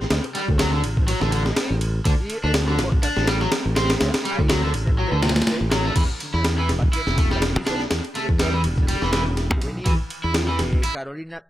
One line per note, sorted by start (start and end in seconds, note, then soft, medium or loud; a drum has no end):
0.10 0.19 D2 loud
0.10 snare loud
0.10 ride medium
0.24 ride soft
0.35 0.44 G3 medium
0.35 ride medium
0.48 0.83 D2 medium
0.48 kick medium
0.59 0.71 F#3 medium
0.59 snare loud
0.59 ride medium
0.73 0.80 D3 medium
0.83 1.13 A1 medium
0.83 ride medium
0.97 kick medium
1.08 1.20 F#3 medium
1.08 ride medium
1.21 1.50 A1 loud
1.21 1.29 D3 medium
1.21 snare soft
1.32 1.42 D3 medium
1.32 ride medium
1.46 snare medium
1.57 snare loud
1.57 ride medium
1.70 1.99 A1 medium
1.81 ride medium
2.05 2.14 D2 loud
2.05 2.11 D3 medium
2.05 kick loud
2.05 ride medium
2.30 ride medium
2.44 2.79 D2 medium
2.44 2.51 D4 medium
2.54 snare loud
2.54 ride medium
2.68 2.78 D3 medium
2.79 3.03 A1 medium
2.79 snare medium
2.79 ride medium
2.92 kick medium
3.03 3.26 D4 medium
3.03 muted fingered electric bass stroke soft
3.03 ride medium
3.17 3.45 A1 loud
3.17 snare soft
3.27 3.37 G3 medium
3.27 snare loud
3.27 ride medium
3.41 3.49 F#3 loud
3.41 snare medium
3.52 snare loud
3.52 ride medium
3.66 3.94 A1 medium
3.76 3.89 C4 loud
3.76 snare loud
3.76 ride medium
3.90 snare loud
3.90 ride medium
4.01 4.09 D2 loud
4.01 snare loud
4.01 ride medium
4.14 snare loud
4.14 ride medium
4.25 4.35 G3 medium
4.25 ride medium
4.39 4.74 D2 medium
4.39 kick loud
4.49 4.62 F#3 medium
4.49 snare loud
4.49 ride medium
4.63 4.71 D3 medium
4.74 5.04 A1 medium
4.74 ride medium
4.87 kick medium
4.98 5.11 F#3 medium
5.12 5.40 D2 medium
5.12 5.20 D3 medium
5.22 5.28 C3 medium
5.22 snare medium
5.22 ride medium
5.29 snare loud
5.29 ride medium
5.36 snare medium
5.36 ride medium
5.42 snare medium
5.42 ride medium
5.47 snare loud
5.47 ride medium
5.61 5.89 A1 medium
5.72 5.84 F#3 medium
5.72 snare loud
5.72 ride medium
5.85 5.93 A3 medium
5.96 6.04 E2 loud
5.96 6.02 E3 medium
5.96 kick loud
5.96 crash medium
5.96 ride medium
6.20 ride medium
6.34 6.71 E2 medium
6.34 6.42 E4 medium
6.45 snare loud
6.45 ride medium
6.58 6.68 E3 medium
6.69 6.93 E1 medium
6.69 snare medium
6.69 ride medium
6.82 kick loud
6.93 7.17 E4 medium
6.93 muted fingered electric bass stroke soft
6.93 ride medium
7.07 7.56 E1 loud
7.07 snare soft
7.18 7.27 A3 medium
7.18 kick loud
7.18 ride medium
7.31 7.39 G3 loud
7.31 snare medium
7.42 snare loud
7.42 ride medium
7.56 7.84 B1 medium
7.66 7.79 D4 loud
7.66 snare loud
7.66 ride medium
7.80 snare soft
7.91 7.99 E2 medium
7.91 snare loud
7.91 ride medium
8.05 ride soft
8.15 8.25 A3 medium
8.15 ride medium
8.29 8.66 E2 medium
8.29 kick loud
8.39 8.52 G3 medium
8.39 snare loud
8.39 ride medium
8.53 8.61 E3 medium
8.64 8.94 E1 medium
8.64 ride medium
8.78 kick medium
8.88 9.01 G3 medium
8.88 ride medium
9.02 9.51 E1 medium
9.02 9.10 E3 medium
9.02 snare soft
9.12 9.22 E3 medium
9.12 snare loud
9.12 ride medium
9.37 snare soft
9.37 ride medium
9.51 9.79 B1 medium
9.51 kick medium
9.62 ride medium
9.85 9.94 E2 medium
9.85 9.91 E3 medium
9.85 kick loud
9.85 ride medium
10.10 ride medium
10.24 10.61 E2 medium
10.24 10.32 E4 medium
10.34 snare loud
10.34 ride medium
10.48 10.59 E3 medium
10.59 10.83 E1 medium
10.59 snare medium
10.59 ride medium
10.73 kick medium
10.83 10.95 E4 medium
10.83 muted fingered electric bass stroke soft
10.83 ride medium